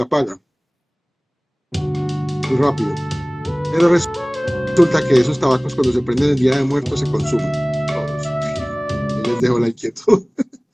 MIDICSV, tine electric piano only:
0, 0, Header, 1, 2, 480
1, 0, Start_track
1, 0, Tempo, 681818
1, 1226, Time_signature, 4, 2, 24, 8
1, 6618, End_track
2, 0, Start_track
2, 0, Title_t, "Tine electric piano"
2, 0, Program_c, 0, 4
2, 1211, Note_on_c, 0, 47, 56
2, 1225, Note_on_c, 0, 52, 50
2, 1240, Note_on_c, 0, 57, 51
2, 1257, Note_on_c, 0, 62, 53
2, 1273, Note_on_c, 0, 66, 57
2, 1355, Control_c, 0, 64, 127
2, 3110, Note_off_c, 0, 47, 0
2, 3117, Note_off_c, 0, 52, 0
2, 3124, Note_on_c, 0, 47, 56
2, 3125, Note_off_c, 0, 57, 0
2, 3133, Note_off_c, 0, 62, 0
2, 3139, Note_on_c, 0, 52, 52
2, 3141, Note_off_c, 0, 66, 0
2, 3155, Note_on_c, 0, 57, 51
2, 3156, Control_c, 0, 64, 0
2, 3168, Note_on_c, 0, 62, 53
2, 3184, Note_on_c, 0, 66, 66
2, 3299, Control_c, 0, 64, 127
2, 4787, Note_off_c, 0, 47, 0
2, 4794, Note_off_c, 0, 52, 0
2, 4802, Note_off_c, 0, 57, 0
2, 4805, Note_on_c, 0, 47, 68
2, 4809, Note_off_c, 0, 62, 0
2, 4817, Note_off_c, 0, 66, 0
2, 4820, Note_on_c, 0, 52, 59
2, 4834, Control_c, 0, 64, 0
2, 4834, Note_on_c, 0, 57, 57
2, 4851, Note_on_c, 0, 62, 63
2, 4867, Note_on_c, 0, 66, 72
2, 4962, Control_c, 0, 64, 127
2, 6618, Note_off_c, 0, 47, 0
2, 6618, Note_off_c, 0, 52, 0
2, 6618, Note_off_c, 0, 57, 0
2, 6618, Note_off_c, 0, 62, 0
2, 6618, Note_off_c, 0, 66, 0
2, 6618, End_track
0, 0, End_of_file